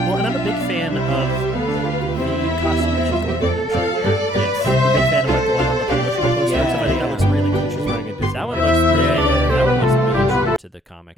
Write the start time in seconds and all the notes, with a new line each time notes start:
Already playing: B1 D4 F4 G5
0.12 C4 G4
0.28 D4 F4 E5 F5
0.43 D4
0.60 B3 D5
0.76 D4
0.91 C2 G3 E4 C5 E5
1.07 C4
1.23 E4 G4
1.39 G4
1.54 D2 B3 A4 B4 F5
1.70 D4
1.85 F4 G4
2.02 F4 G4
2.17 E2 G3 C4 E4 C5 E5
2.33 C4
2.47 E4 E5
2.65 G4
2.80 D4 E4
2.95 C4 E4
3.11 G3 F4
3.26 C4 G4
3.41 F2 C4 A4 D5
3.72 F2 C4 A4 D5 F5
4.03 G2 B3 G4 D5
4.34 G2 B3 G4 B4 D5
4.64 C2 C3 C4 G4 C5 E5
4.96 C2 C4 G4 E5
5.27 C2 D4 F4 A4 C5 F5
5.59 C2 D4 F4 F5
5.90 B1 D4 G4 D5 F5
6.22 B1 D4 F4 G4 F5
6.54 C2 C4 E4 G4 E5
6.87 C2 C4 G4 C5 E5
7.19 G1 G2 B3 D4 G4 B4 G5
7.53 G1 B3 G4 G5
7.88 G1 B3 G4 D6
8.21 G1 B3 G4 C6
8.53 E2 E4 C5 E5
9.18 D2 D4 G4 B4 D5
9.49 C2 C4 A4 C5
9.66 B1 B3 G4 B4
9.81 A1 C3 A3 F4 A4
10.14 G1 G3 E4 G4
10.29 B1 B3 G4 B4
10.45 A1 A3 E4 F4 A4